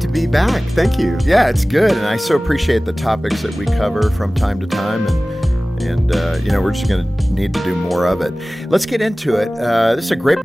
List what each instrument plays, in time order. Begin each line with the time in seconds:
Already playing: upright bass A#1, tine electric piano A#2
0.14 tine electric piano A#2, closed hi-hat
0.33 kick
0.48 cross-stick, snare, closed hi-hat
0.69 closed hi-hat
0.85 tine electric piano C4, kick, closed hi-hat
1.19 upright bass G1, tine electric piano G2, kick, closed hi-hat
1.54 upright bass A#1, tine electric piano G2, kick, closed hi-hat
1.89 tine electric piano A#4, cross-stick, snare, closed hi-hat
2.26 tine electric piano F3, closed hi-hat
2.45 upright bass D2
2.61 tine electric piano D#2, upright bass D#2, closed hi-hat
2.95 tine electric piano D#2, closed hi-hat
3.30 cross-stick, snare, closed hi-hat
3.52 closed hi-hat
3.67 tine electric piano A#3, kick, closed hi-hat
4.01 tine electric piano F2, upright bass F2, kick, closed hi-hat
4.36 tine electric piano F2, kick, closed hi-hat
4.71 tine electric piano C5, cross-stick, snare, closed hi-hat
5.08 upright bass A1, tine electric piano D#3, kick, closed hi-hat
5.43 upright bass A#1, tine electric piano A#2, kick, closed hi-hat
5.79 tine electric piano A#2, closed hi-hat
5.98 kick
6.12 cross-stick, snare, closed hi-hat
6.34 closed hi-hat
6.49 tine electric piano C4, kick, closed hi-hat
6.84 upright bass G1, tine electric piano G2, kick, closed hi-hat
7.19 upright bass A#1, tine electric piano G2, kick, closed hi-hat
7.54 tine electric piano A#4, cross-stick, snare, closed hi-hat
7.91 tine electric piano F3, closed hi-hat
8.10 upright bass D2
8.25 tine electric piano D#2
8.61 tine electric piano D#2
9.31 tine electric piano A#3
9.66 tine electric piano F2
10.01 tine electric piano F2
10.37 tine electric piano C5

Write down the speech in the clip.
to be back. Thank you. Yeah, it's good. And I so appreciate the topics that we cover from time to time. And and uh, you know we're just going to need to do more of it. Let's get into it. Uh, this is a great